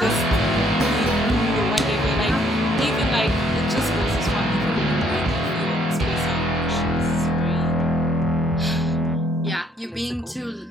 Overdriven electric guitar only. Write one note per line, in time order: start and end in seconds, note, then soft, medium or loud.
0.07 0.31 E3 loud
0.07 0.31 G#3 loud
0.07 0.32 B3 loud
0.07 0.33 E4 loud
0.32 0.55 E3 medium
0.32 0.56 G#3 loud
0.32 0.57 B3 loud
0.32 0.58 E4 loud
0.56 0.80 E3 medium
0.56 0.81 G#3 medium
0.56 0.82 B3 loud
0.56 0.82 E4 loud
0.81 1.04 E3 medium
0.81 1.06 G#3 medium
0.81 1.06 B3 medium
0.81 1.07 E4 medium
1.06 1.29 E3 medium
1.06 1.29 G#3 medium
1.06 1.29 B3 medium
1.06 1.30 E4 loud
1.30 1.78 A2 loud
1.30 1.80 E3 medium
1.30 1.79 A3 loud
1.30 1.80 C#4 loud
1.30 1.81 E4 loud
1.79 2.01 A2 medium
1.79 2.03 E3 medium
1.79 2.03 A3 medium
1.79 2.03 C#4 medium
1.79 2.05 E4 loud
2.03 2.26 A2 medium
2.03 2.28 E3 medium
2.03 2.28 A3 medium
2.03 2.28 C#4 medium
2.03 2.30 E4 loud
2.27 2.75 A2 loud
2.27 2.77 E3 loud
2.27 2.77 A3 loud
2.27 2.78 C#4 loud
2.27 2.79 E4 loud
2.77 3.01 A2 medium
2.77 3.03 E3 medium
2.77 3.03 A3 medium
2.77 3.03 C#4 medium
2.77 3.04 E4 medium
3.02 3.26 A2 medium
3.02 3.26 E3 medium
3.02 3.27 A3 loud
3.02 3.27 C#4 medium
3.02 3.29 E4 loud
3.27 3.75 E3 loud
3.27 3.76 G#3 loud
3.27 3.76 B3 loud
3.27 3.77 E4 loud
3.76 3.99 E3 medium
3.76 4.00 G#3 medium
3.76 4.01 B3 loud
3.76 4.01 E4 medium
4.00 4.24 E3 medium
4.00 4.25 G#3 medium
4.00 4.26 B3 loud
4.00 4.26 E4 loud
4.25 4.75 E3 medium
4.25 4.76 G#3 loud
4.25 4.76 B3 loud
4.25 4.77 E4 loud
4.76 5.00 E3 medium
4.76 5.01 G#3 medium
4.76 5.01 B3 medium
4.76 5.02 E4 medium
5.01 5.25 E3 medium
5.01 5.25 G#3 medium
5.01 5.25 B3 medium
5.01 5.26 E4 medium
5.26 5.93 E3 loud
5.26 5.93 G#3 loud
5.26 5.93 B3 medium
5.26 5.93 E4 loud
6.00 9.50 E3 loud
6.00 9.51 G#3 medium
6.00 9.52 B3 loud
6.00 9.53 E4 loud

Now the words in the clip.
just being rude or whatever. Like Yeah. even like it just goes as far. Even the way we feel and express our emotions is very. yeah, you're being too